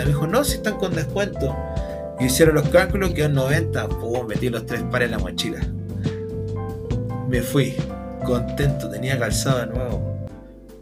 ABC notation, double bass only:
X:1
M:4/4
L:1/16
Q:"Swing 16ths" 1/4=70
K:Am
V:1 name="Double bass" clef=bass
D,,3 z B,,,2 D,, z3 D,, D, D,, C,, ^F,,,2 | G,,,3 z B,,,2 B,,, z3 G,,, G,, z G,,, G,,,2 | A,,,3 z C,,2 C,, z3 A,,, A,, z A,,, G,,,2 |]